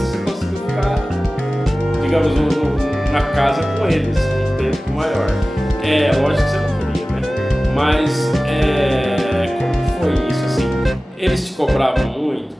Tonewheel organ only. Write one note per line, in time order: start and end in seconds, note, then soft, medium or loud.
0.00 0.50 F3 medium
0.00 0.50 A#3 medium
0.00 0.50 D#4 medium
0.00 0.50 G4 medium
0.55 0.81 F3 medium
0.55 0.81 A#3 medium
0.55 0.81 D#4 medium
0.55 0.81 A#4 medium
0.82 1.66 F3 medium
0.82 1.66 A#3 medium
0.82 1.66 D#4 medium
0.82 1.66 A#4 medium
1.66 2.71 G3 medium
1.66 2.71 C4 medium
1.66 2.71 F4 medium
1.66 2.72 A#4 medium
2.77 3.04 G3 medium
2.77 3.04 C4 medium
2.77 3.04 F4 medium
2.77 3.04 A4 medium
3.06 3.98 G3 medium
3.06 3.97 C4 medium
3.06 3.98 G4 medium
3.06 3.98 A4 medium
4.03 4.16 G3 medium
4.03 4.16 C4 medium
4.03 4.16 F4 medium
4.03 4.17 A#4 medium
4.17 4.96 G3 medium
4.17 4.96 C4 medium
4.17 4.96 F4 medium
4.17 4.96 G4 medium
5.00 5.26 G3 medium
5.00 5.26 C4 medium
5.00 5.26 F4 medium
5.00 5.26 A4 medium
5.28 6.20 G3 medium
5.28 6.20 C4 medium
5.28 6.20 F4 medium
5.28 6.20 C5 medium
6.25 6.38 G3 medium
6.25 6.38 C4 medium
6.25 6.38 F4 medium
6.25 6.39 C5 medium
6.39 7.18 G3 medium
6.39 7.18 C4 medium
6.39 7.18 F4 medium
6.39 7.18 A4 medium
7.23 7.49 G3 medium
7.23 7.49 C4 medium
7.23 7.49 F4 medium
7.23 7.50 A4 medium
7.50 8.42 G3 medium
7.50 8.43 C4 medium
7.50 8.43 F4 medium
7.50 8.43 A#4 medium
8.49 8.60 G3 medium
8.49 8.61 C4 medium
8.49 8.61 F4 medium
8.49 8.61 A#4 medium
8.62 9.41 G3 medium
8.62 9.41 C4 medium
8.62 9.41 F4 medium
8.62 9.41 A#4 medium
9.46 9.72 G3 medium
9.46 9.72 C4 medium
9.46 9.72 F4 medium
9.46 9.72 G4 medium
9.74 10.66 G3 medium
9.74 10.66 C4 medium
9.74 10.66 F4 medium
9.74 10.66 G4 medium
10.71 10.84 G3 medium
10.71 10.84 C4 medium
10.71 10.84 F4 medium
10.71 10.84 A#4 medium
10.85 10.94 C4 medium
10.85 10.94 D#4 medium
10.85 10.94 G4 medium
11.27 11.36 C4 medium
11.27 11.36 D#4 medium
11.27 11.36 G4 medium
11.69 11.78 C4 medium
11.69 11.78 D#4 medium
11.69 11.78 G4 medium
11.97 12.06 C4 medium
11.97 12.06 D#4 medium
11.97 12.06 G4 medium